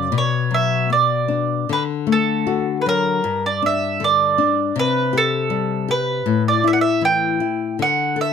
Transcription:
0.00 0.11 C#3 medium
0.00 0.16 D5 medium
0.12 1.64 B2 medium
0.18 0.92 C#5 medium
0.51 0.88 F#3 soft
0.51 0.89 E5 medium
0.90 1.28 B3 medium
0.90 1.72 D5 medium
1.28 1.67 D4 soft
1.69 3.20 D3 medium
1.69 1.83 B4 medium
2.07 2.45 A3 medium
2.12 2.77 A4 medium
2.47 2.84 F#4 soft
2.82 2.87 B4 medium
2.86 3.23 F#3 medium
2.86 3.46 A#4 medium
3.24 4.71 G2 medium
3.46 3.62 D5 medium
3.62 3.99 D4 soft
3.62 4.03 E5 medium
4.00 4.36 D3 medium
4.04 4.79 D5 medium
4.38 4.74 D4 medium
4.76 6.21 C3 medium
4.76 5.16 B4 medium
5.13 5.49 G4 medium
5.18 5.92 A4 medium
5.50 5.86 G3 medium
5.88 6.24 G4 medium
5.88 6.42 B4 medium
6.26 7.75 A2 medium
6.48 6.66 D5 medium
6.64 7.01 E4 soft
6.64 6.72 E5 medium
6.73 6.79 F#5 medium
6.81 7.04 E5 medium
7.01 7.39 E3 soft
7.01 7.76 G5 medium
7.40 7.78 E4 soft
7.79 8.32 D3 medium
7.79 8.20 F#5 medium
8.16 8.32 A4 soft
8.21 8.32 E5 medium

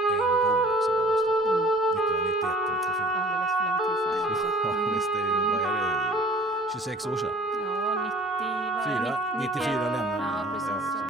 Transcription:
0.00 0.22 G#4 medium
0.20 0.66 B4 medium
0.64 1.99 A4 medium
1.98 2.42 G#4 medium
2.43 3.81 F#4 medium
3.79 4.26 A4 medium
4.24 5.66 G#4 medium
5.64 6.14 F#4 medium
6.12 6.78 A4 medium
7.03 7.98 G#4 soft
7.96 9.62 F#4 soft
9.60 10.18 D#4 soft
10.19 11.09 C#4 soft

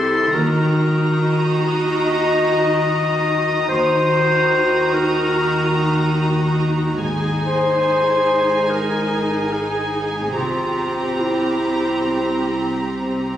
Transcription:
0.00 0.31 C2 medium
0.00 0.31 C3 medium
0.00 0.32 E4 soft
0.00 0.32 G4 soft
0.00 0.36 A4 medium
0.00 0.32 C6 soft
0.34 1.15 D#2 soft
0.34 3.67 D#2 medium
0.34 3.64 D#3 medium
0.34 3.65 D#4 soft
0.34 3.65 F#4 soft
0.34 1.74 A#4 medium
0.34 3.64 A#5 medium
0.34 6.57 A#5 soft
1.21 6.57 D#6 soft
2.03 3.65 D#5 medium
3.68 6.98 D#2 medium
3.68 4.48 D#2 soft
3.68 6.98 D#3 soft
3.68 6.99 D#4 soft
3.68 6.99 F#4 soft
3.68 4.95 C5 medium
3.68 6.99 A#5 soft
4.93 6.60 A#4 medium
7.02 7.81 G#1 soft
7.02 10.36 G#1 medium
7.02 10.32 G#2 soft
7.02 10.32 D#4 soft
7.02 10.32 G#4 soft
7.02 10.32 G#5 soft
7.44 8.72 C5 medium
8.70 9.54 A#4 soft
9.53 10.35 G#4 soft
10.35 13.38 C2 medium
10.35 11.15 C2 soft
10.35 13.38 C3 soft
10.35 13.38 C4 soft
10.35 11.21 F4 soft
10.35 13.38 G4 soft
10.35 13.38 A#5 soft
11.19 12.86 E4 soft

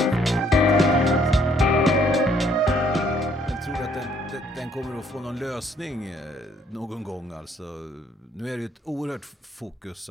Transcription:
0.12 0.36 A#1 medium
0.26 closed hi-hat medium
0.52 0.88 G1 medium
0.52 0.78 G3 medium
0.52 0.78 C4 medium
0.52 0.79 D#4 medium
0.52 0.79 G4 medium
0.52 kick medium
0.52 closed hi-hat medium
0.79 1.14 G3 medium
0.79 1.15 C4 medium
0.79 1.15 D#4 medium
0.79 1.15 G4 medium
0.79 snare loud
0.79 closed hi-hat medium
0.93 1.28 D#1 medium
1.07 closed hi-hat medium
1.33 1.80 D#1 medium
1.33 kick medium
1.33 closed hi-hat medium
1.59 1.86 G3 medium
1.59 1.86 C4 medium
1.59 1.86 D#4 medium
1.59 1.87 G4 medium
1.59 kick medium
1.59 closed hi-hat medium
1.86 2.10 G1 medium
1.86 2.22 G3 medium
1.86 2.22 C4 medium
1.86 2.22 D#4 medium
1.86 2.22 G4 medium
1.86 snare medium
1.86 closed hi-hat medium
2.14 closed hi-hat medium
2.26 2.50 A#1 medium
2.40 closed hi-hat medium
2.67 3.03 G1 medium
2.67 2.92 G3 medium
2.67 2.93 C4 medium
2.67 2.94 D#4 medium
2.67 2.94 G4 medium
2.67 kick medium
2.67 closed hi-hat medium
2.94 3.29 G3 medium
2.94 3.29 C4 medium
2.94 3.29 D#4 medium
2.94 3.29 G4 medium
2.94 snare medium
2.94 closed hi-hat medium
3.08 3.43 D#1 medium
3.22 closed hi-hat medium
3.48 3.95 D#1 medium
3.48 kick medium
3.48 closed hi-hat medium
3.74 4.01 G3 medium
3.74 4.01 C4 medium
3.74 4.01 D#4 medium
3.74 4.01 G4 medium
3.74 kick medium
3.74 closed hi-hat medium
4.02 4.26 G1 medium
4.02 4.37 G3 medium
4.02 4.37 C4 medium
4.02 4.37 D#4 medium
4.02 4.37 G4 medium
4.02 closed hi-hat medium
4.29 closed hi-hat medium
4.43 4.66 A#1 medium
4.57 closed hi-hat medium
4.82 5.18 G1 medium
4.82 5.08 G3 medium
4.82 5.09 C4 medium
4.82 5.09 D#4 medium
4.82 5.09 G4 medium
4.82 kick medium
4.82 closed hi-hat medium
5.09 5.44 G3 medium
5.09 5.44 C4 medium
5.09 5.44 D#4 medium
5.09 5.45 G4 medium
5.09 closed hi-hat medium
5.23 5.58 D#1 medium
5.37 closed hi-hat medium
5.63 6.10 D#1 medium
5.63 kick medium
5.63 closed hi-hat medium
5.90 6.15 G3 medium
5.90 6.16 C4 medium
5.90 6.17 D#4 medium
5.90 6.17 G4 medium
5.90 kick medium
5.90 closed hi-hat medium
6.16 6.41 G1 medium
6.16 6.51 G3 medium
6.16 6.52 C4 medium
6.16 6.52 D#4 medium
6.16 6.52 G4 medium
6.16 closed hi-hat medium
6.43 closed hi-hat medium
6.57 6.80 A#1 medium
6.70 snare soft
6.97 7.33 G1 medium
6.97 7.23 G3 medium
6.97 7.23 C4 medium
6.97 7.24 D#4 medium
6.97 7.24 G4 medium
6.97 snare medium
7.24 7.59 G3 medium
7.24 7.59 C4 medium
7.24 7.59 D#4 medium
7.24 7.60 G4 medium
7.24 snare medium
7.37 7.72 D#1 medium
7.37 snare medium
7.51 snare medium
7.65 snare medium

